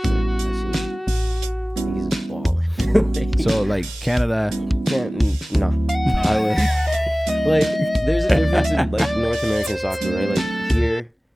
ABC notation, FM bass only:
X:1
M:4/4
L:1/16
Q:"Swing 16ths" 1/4=87
K:D
V:1 name="FM bass" clef=bass
A,,,6 A,,,8 E,,2 | A,,,12- A,,,2 C,, z | D,,6 D,,8 A,,,2 | D,,12- D,,2 D,, z |]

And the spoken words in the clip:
shit I seen. Niggas is balling. like, So like Canada, can't nah. I would like there's a difference in like North American soccer, right? Like here